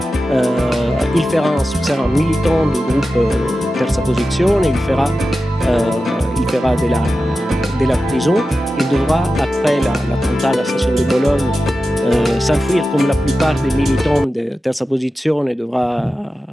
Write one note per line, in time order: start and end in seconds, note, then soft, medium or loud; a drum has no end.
0.00 0.10 F3 medium
0.00 0.10 B3 medium
0.00 0.11 D4 medium
0.00 0.11 E4 medium
0.00 4.72 A4 medium
0.00 0.12 D5 medium
0.00 0.10 E5 medium
0.00 0.11 G5 medium
0.00 0.10 B5 medium
0.00 cabasa medium
0.12 0.54 G3 medium
0.12 0.54 C4 medium
0.12 0.55 D4 medium
0.12 0.55 E4 medium
0.12 0.56 A4 loud
0.12 9.33 E5 medium
0.12 4.71 C6 medium
0.12 kick loud
0.12 cabasa soft
0.44 cabasa medium
0.57 0.97 C2 loud
0.57 0.70 G3 medium
0.57 0.71 C4 medium
0.57 0.71 D4 medium
0.57 0.72 E4 medium
0.57 0.72 A4 medium
0.57 high conga medium
0.57 cabasa soft
0.72 cross-stick medium
0.72 cabasa soft
0.99 1.14 C2 medium
0.99 1.41 G3 loud
0.99 1.41 C4 medium
0.99 1.41 D4 medium
0.99 1.42 E4 medium
0.99 1.42 A4 loud
0.99 kick medium
0.99 cabasa medium
1.16 low conga medium
1.16 cabasa medium
1.29 high conga medium
1.29 cabasa medium
1.43 1.83 G3 medium
1.43 1.84 C4 medium
1.43 1.84 D4 medium
1.43 1.85 D5 loud
1.57 kick loud
1.57 low conga medium
1.57 cabasa medium
1.74 1.85 E2 medium
1.74 cabasa medium
1.86 2.41 G3 medium
1.86 2.41 C4 medium
1.86 2.42 D4 medium
1.86 2.42 E4 medium
1.86 2.43 G4 medium
1.86 cross-stick medium
1.86 cabasa soft
2.03 2.70 G1 loud
2.03 kick medium
2.15 high conga medium
2.15 cabasa medium
2.33 cabasa medium
2.43 2.85 G3 medium
2.43 2.85 C4 medium
2.43 2.86 D4 medium
2.43 2.86 E4 medium
2.43 2.86 A4 loud
2.43 kick loud
2.43 cabasa soft
2.75 cabasa medium
2.88 3.28 C2 medium
2.88 3.01 G3 medium
2.88 3.02 C4 medium
2.88 3.02 D4 medium
2.88 3.03 E4 medium
2.88 3.03 A4 medium
2.88 high conga medium
2.88 cabasa soft
3.03 cross-stick medium
3.03 cabasa soft
3.30 3.45 C2 medium
3.30 3.71 G3 medium
3.30 3.72 C4 medium
3.30 3.72 D4 medium
3.30 3.73 E4 medium
3.30 3.73 A4 loud
3.30 kick loud
3.30 cabasa medium
3.48 cabasa medium
3.61 high conga medium
3.61 cabasa soft
3.74 4.14 G3 medium
3.74 4.14 C4 medium
3.74 4.15 D4 medium
3.74 4.15 D5 loud
3.89 4.02 G1 medium
3.89 kick loud
3.89 low conga medium
3.89 cabasa medium
4.05 4.44 C2 medium
4.05 cabasa medium
4.16 4.72 G3 medium
4.16 4.72 C4 medium
4.16 4.73 D4 medium
4.16 4.73 E4 medium
4.16 4.73 G4 medium
4.16 cross-stick loud
4.16 cabasa soft
4.34 kick medium
4.47 4.60 G1 medium
4.47 high conga medium
4.47 cabasa medium
4.63 5.16 G1 medium
4.63 cabasa medium
4.73 5.15 F3 medium
4.73 5.16 B3 medium
4.73 5.16 D4 medium
4.73 5.17 E4 medium
4.73 9.33 A4 medium
4.73 5.17 A4 loud
4.73 9.33 B5 medium
4.73 kick loud
4.73 cabasa soft
5.06 cabasa medium
5.19 5.59 G1 medium
5.19 5.32 F3 medium
5.19 5.33 B3 medium
5.19 5.33 D4 medium
5.19 5.33 E4 medium
5.19 5.34 A4 medium
5.19 high conga medium
5.19 cabasa soft
5.33 cross-stick medium
5.33 cabasa soft
5.60 5.76 G1 medium
5.60 6.02 F3 loud
5.60 6.02 B3 medium
5.60 6.03 D4 medium
5.60 6.03 E4 medium
5.60 6.04 A4 loud
5.60 kick medium
5.60 cabasa medium
5.79 low conga medium
5.79 cabasa medium
5.91 high conga medium
5.91 cabasa soft
6.05 6.45 F3 medium
6.05 6.45 B3 medium
6.05 6.46 D4 medium
6.05 6.46 E4 medium
6.05 6.46 D5 medium
6.20 kick loud
6.20 low conga medium
6.20 cabasa medium
6.36 6.47 B1 medium
6.36 cabasa medium
6.47 7.02 F3 medium
6.47 7.03 B3 medium
6.47 7.03 D4 medium
6.47 7.03 E4 medium
6.47 7.04 G4 medium
6.47 cross-stick loud
6.47 cabasa soft
6.64 7.32 D2 loud
6.64 kick medium
6.78 high conga medium
6.78 cabasa medium
6.95 cabasa medium
7.05 7.46 F3 loud
7.05 7.47 B3 medium
7.05 7.47 D4 medium
7.05 7.48 E4 medium
7.05 7.48 A4 loud
7.05 9.35 G5 medium
7.05 kick loud
7.05 cabasa soft
7.36 cabasa medium
7.49 7.90 G1 loud
7.49 7.63 F3 medium
7.49 7.63 B3 medium
7.49 7.64 D4 medium
7.49 7.64 E4 medium
7.49 7.64 A4 medium
7.49 high conga medium
7.49 cabasa soft
7.64 cross-stick loud
7.64 cabasa soft
7.91 8.06 G1 loud
7.91 8.33 F3 medium
7.91 8.33 B3 medium
7.91 8.34 D4 medium
7.91 8.34 E4 medium
7.91 8.34 A4 loud
7.91 kick loud
7.91 cabasa medium
8.09 low conga medium
8.09 cabasa medium
8.22 high conga medium
8.22 cabasa soft
8.36 8.47 F3 medium
8.36 8.47 B3 medium
8.36 8.48 D4 medium
8.36 8.48 E4 medium
8.36 8.49 D5 loud
8.49 8.90 F3 medium
8.49 8.91 B3 medium
8.49 8.91 D4 medium
8.49 8.92 E4 medium
8.49 8.92 B4 medium
8.49 kick loud
8.49 low conga medium
8.49 cabasa medium
8.67 cabasa medium
8.80 cross-stick medium
8.80 cabasa medium
8.93 9.33 F3 medium
8.93 9.33 B3 medium
8.93 9.34 D4 medium
8.93 9.34 E4 medium
8.93 9.34 D5 loud
8.93 kick medium
9.08 9.33 G1 loud
9.08 high conga medium
9.08 cabasa medium
9.25 cabasa medium
9.35 9.77 G3 medium
9.35 9.77 C4 medium
9.35 9.78 D4 medium
9.35 9.78 E4 medium
9.35 14.24 A4 medium
9.35 9.78 A4 loud
9.35 13.94 E5 medium
9.35 13.95 A5 medium
9.35 kick loud
9.35 cabasa soft
9.52 closed hi-hat soft
9.67 10.20 C5 loud
9.67 cabasa medium
9.80 10.20 C2 medium
9.80 9.93 G3 medium
9.80 9.94 C4 medium
9.80 9.94 D4 medium
9.80 9.95 E4 medium
9.80 9.95 A4 medium
9.80 closed hi-hat medium
9.80 cabasa soft
9.95 cross-stick loud
9.95 cabasa soft
10.22 10.37 C2 medium
10.22 10.64 G3 loud
10.22 10.64 C4 medium
10.22 10.64 D4 medium
10.22 10.65 E4 medium
10.22 10.65 A4 loud
10.22 kick loud
10.22 cabasa medium
10.39 closed hi-hat medium
10.39 cabasa medium
10.53 11.35 B4 loud
10.53 cabasa medium
10.66 11.06 G3 medium
10.66 11.06 C4 medium
10.66 11.07 D4 medium
10.66 11.08 D5 loud
10.66 closed hi-hat medium
10.81 kick loud
10.81 cabasa medium
10.96 11.08 E2 medium
10.96 closed hi-hat medium
10.96 cabasa medium
11.08 11.64 G3 medium
11.08 11.64 C4 medium
11.08 11.65 D4 medium
11.08 11.65 E4 medium
11.08 11.65 G4 medium
11.08 cross-stick loud
11.08 cabasa soft
11.25 11.94 G1 loud
11.25 kick medium
11.25 closed hi-hat medium
11.39 cabasa medium
11.53 closed hi-hat medium
11.53 cabasa medium
11.66 12.08 G3 loud
11.66 12.08 C4 medium
11.66 12.09 D4 medium
11.66 12.09 E4 medium
11.66 12.09 A4 loud
11.66 kick loud
11.66 cabasa medium
11.83 closed hi-hat soft
11.97 cabasa medium
12.11 12.51 C2 loud
12.11 12.24 G3 medium
12.11 12.25 C4 medium
12.11 12.25 D4 medium
12.11 12.26 E4 medium
12.11 12.26 A4 medium
12.11 closed hi-hat medium
12.11 cabasa medium
12.25 12.79 G4 loud
12.25 cross-stick loud
12.25 cabasa soft
12.53 12.68 C2 loud
12.53 12.95 G3 loud
12.53 12.95 C4 medium
12.53 12.95 D4 medium
12.53 12.96 E4 medium
12.53 12.96 A4 loud
12.53 kick loud
12.53 cabasa medium
12.69 closed hi-hat medium
12.69 cabasa medium
12.84 cabasa soft
12.98 13.37 G3 medium
12.98 13.38 C4 medium
12.98 13.38 D4 medium
12.98 13.39 D5 loud
12.98 closed hi-hat medium
13.12 13.26 G1 medium
13.12 kick loud
13.12 cabasa medium
13.28 13.67 C2 medium
13.28 closed hi-hat medium
13.28 cabasa medium
13.39 13.95 G3 medium
13.39 13.95 C4 medium
13.39 13.96 D4 medium
13.39 13.96 E4 medium
13.39 13.96 G4 medium
13.39 cross-stick medium
13.39 cabasa soft
13.57 kick medium
13.57 closed hi-hat medium
13.70 13.83 G1 medium
13.70 cabasa medium
13.85 14.24 G1 loud
13.85 closed hi-hat medium
13.85 cabasa medium
13.98 14.24 F3 loud
13.98 14.24 B3 medium
13.98 14.24 D4 medium
13.98 14.24 E4 medium
13.98 14.24 A4 loud
13.98 14.24 E5 medium
13.98 14.24 B5 medium
13.98 kick loud
13.98 cabasa medium
14.15 closed hi-hat soft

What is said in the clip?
Il fera ensuite, sera un militant du groupe Terza Posizione. Il fera, il fera de, la, la prison. Il devra, après la- l'attentat à la station de Bologne, euh, s'enfuir comme la plupart des militants de Terza Posizione devra,